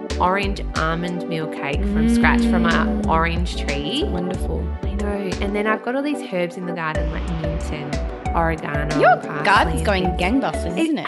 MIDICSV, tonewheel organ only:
0, 0, Header, 1, 2, 480
1, 0, Start_track
1, 0, Key_signature, 2, "minor"
1, 0, Tempo, 652174
1, 1275, Time_signature, 4, 2, 24, 8
1, 7965, End_track
2, 0, Start_track
2, 0, Title_t, "Tonewheel organ"
2, 0, Program_c, 0, 16
2, 73, Note_on_c, 0, 57, 79
2, 75, Note_on_c, 0, 62, 71
2, 76, Note_on_c, 0, 66, 86
2, 295, Note_off_c, 0, 57, 0
2, 296, Note_off_c, 0, 62, 0
2, 297, Note_off_c, 0, 66, 0
2, 312, Note_on_c, 0, 59, 98
2, 313, Note_on_c, 0, 62, 90
2, 316, Note_on_c, 0, 67, 110
2, 405, Note_off_c, 0, 59, 0
2, 406, Note_off_c, 0, 62, 0
2, 407, Note_off_c, 0, 67, 0
2, 672, Note_on_c, 0, 59, 80
2, 674, Note_on_c, 0, 62, 72
2, 677, Note_on_c, 0, 67, 84
2, 1005, Note_off_c, 0, 59, 0
2, 1006, Note_off_c, 0, 62, 0
2, 1007, Note_off_c, 0, 67, 0
2, 1032, Note_on_c, 0, 59, 82
2, 1034, Note_on_c, 0, 62, 73
2, 1036, Note_on_c, 0, 67, 92
2, 1255, Note_off_c, 0, 59, 0
2, 1256, Note_off_c, 0, 62, 0
2, 1256, Note_off_c, 0, 67, 0
2, 1272, Note_on_c, 0, 59, 92
2, 1274, Note_on_c, 0, 62, 81
2, 1276, Note_on_c, 0, 66, 99
2, 1365, Note_off_c, 0, 59, 0
2, 1366, Note_off_c, 0, 62, 0
2, 1367, Note_off_c, 0, 66, 0
2, 1634, Note_on_c, 0, 59, 74
2, 1635, Note_on_c, 0, 62, 68
2, 1638, Note_on_c, 0, 66, 84
2, 1966, Note_off_c, 0, 59, 0
2, 1967, Note_off_c, 0, 62, 0
2, 1968, Note_off_c, 0, 66, 0
2, 1993, Note_on_c, 0, 59, 78
2, 1996, Note_on_c, 0, 62, 72
2, 1998, Note_on_c, 0, 66, 84
2, 2215, Note_off_c, 0, 59, 0
2, 2217, Note_off_c, 0, 62, 0
2, 2217, Note_off_c, 0, 66, 0
2, 2233, Note_on_c, 0, 57, 95
2, 2234, Note_on_c, 0, 61, 91
2, 2237, Note_on_c, 0, 67, 107
2, 2325, Note_off_c, 0, 57, 0
2, 2326, Note_off_c, 0, 61, 0
2, 2327, Note_off_c, 0, 67, 0
2, 2593, Note_on_c, 0, 57, 78
2, 2595, Note_on_c, 0, 61, 72
2, 2597, Note_on_c, 0, 67, 88
2, 2925, Note_off_c, 0, 57, 0
2, 2927, Note_off_c, 0, 61, 0
2, 2927, Note_off_c, 0, 67, 0
2, 2951, Note_on_c, 0, 57, 84
2, 2954, Note_on_c, 0, 61, 75
2, 2955, Note_on_c, 0, 67, 90
2, 3174, Note_off_c, 0, 57, 0
2, 3175, Note_off_c, 0, 61, 0
2, 3176, Note_off_c, 0, 67, 0
2, 3193, Note_on_c, 0, 57, 92
2, 3195, Note_on_c, 0, 62, 86
2, 3198, Note_on_c, 0, 66, 105
2, 3286, Note_off_c, 0, 57, 0
2, 3287, Note_off_c, 0, 62, 0
2, 3288, Note_off_c, 0, 66, 0
2, 3552, Note_on_c, 0, 57, 75
2, 3554, Note_on_c, 0, 62, 68
2, 3557, Note_on_c, 0, 66, 83
2, 3885, Note_off_c, 0, 57, 0
2, 3886, Note_off_c, 0, 62, 0
2, 3887, Note_off_c, 0, 66, 0
2, 3912, Note_on_c, 0, 57, 79
2, 3914, Note_on_c, 0, 62, 71
2, 3917, Note_on_c, 0, 66, 85
2, 4135, Note_off_c, 0, 57, 0
2, 4136, Note_off_c, 0, 62, 0
2, 4137, Note_off_c, 0, 66, 0
2, 4151, Note_on_c, 0, 59, 96
2, 4154, Note_on_c, 0, 62, 89
2, 4157, Note_on_c, 0, 67, 107
2, 4245, Note_off_c, 0, 59, 0
2, 4246, Note_off_c, 0, 62, 0
2, 4247, Note_off_c, 0, 67, 0
2, 4512, Note_on_c, 0, 59, 80
2, 4514, Note_on_c, 0, 62, 74
2, 4516, Note_on_c, 0, 67, 88
2, 4605, Note_off_c, 0, 59, 0
2, 4606, Note_off_c, 0, 62, 0
2, 4607, Note_off_c, 0, 67, 0
2, 4873, Note_on_c, 0, 59, 82
2, 4876, Note_on_c, 0, 62, 74
2, 4878, Note_on_c, 0, 67, 89
2, 4966, Note_off_c, 0, 59, 0
2, 4967, Note_off_c, 0, 62, 0
2, 4968, Note_off_c, 0, 67, 0
2, 5112, Note_on_c, 0, 59, 93
2, 5114, Note_on_c, 0, 62, 88
2, 5117, Note_on_c, 0, 66, 99
2, 5205, Note_off_c, 0, 59, 0
2, 5206, Note_off_c, 0, 62, 0
2, 5207, Note_off_c, 0, 66, 0
2, 5472, Note_on_c, 0, 59, 75
2, 5475, Note_on_c, 0, 62, 71
2, 5478, Note_on_c, 0, 66, 78
2, 5805, Note_off_c, 0, 59, 0
2, 5807, Note_off_c, 0, 62, 0
2, 5808, Note_off_c, 0, 66, 0
2, 5832, Note_on_c, 0, 59, 80
2, 5834, Note_on_c, 0, 62, 73
2, 5837, Note_on_c, 0, 66, 84
2, 6055, Note_off_c, 0, 59, 0
2, 6056, Note_off_c, 0, 62, 0
2, 6057, Note_off_c, 0, 66, 0
2, 6072, Note_on_c, 0, 57, 97
2, 6075, Note_on_c, 0, 61, 88
2, 6077, Note_on_c, 0, 67, 104
2, 6165, Note_off_c, 0, 57, 0
2, 6167, Note_off_c, 0, 61, 0
2, 6167, Note_off_c, 0, 67, 0
2, 6434, Note_on_c, 0, 57, 77
2, 6436, Note_on_c, 0, 61, 72
2, 6438, Note_on_c, 0, 67, 87
2, 6766, Note_off_c, 0, 57, 0
2, 6767, Note_off_c, 0, 61, 0
2, 6768, Note_off_c, 0, 67, 0
2, 6794, Note_on_c, 0, 57, 79
2, 6796, Note_on_c, 0, 61, 75
2, 6798, Note_on_c, 0, 67, 93
2, 7015, Note_off_c, 0, 57, 0
2, 7016, Note_off_c, 0, 61, 0
2, 7017, Note_off_c, 0, 67, 0
2, 7034, Note_on_c, 0, 57, 97
2, 7036, Note_on_c, 0, 62, 88
2, 7039, Note_on_c, 0, 66, 105
2, 7126, Note_off_c, 0, 57, 0
2, 7127, Note_off_c, 0, 62, 0
2, 7129, Note_off_c, 0, 66, 0
2, 7393, Note_on_c, 0, 57, 78
2, 7396, Note_on_c, 0, 62, 66
2, 7398, Note_on_c, 0, 66, 84
2, 7726, Note_off_c, 0, 57, 0
2, 7727, Note_off_c, 0, 62, 0
2, 7728, Note_off_c, 0, 66, 0
2, 7753, Note_on_c, 0, 57, 82
2, 7756, Note_on_c, 0, 62, 75
2, 7757, Note_on_c, 0, 66, 89
2, 7965, Note_off_c, 0, 57, 0
2, 7965, Note_off_c, 0, 62, 0
2, 7965, Note_off_c, 0, 66, 0
2, 7965, End_track
0, 0, End_of_file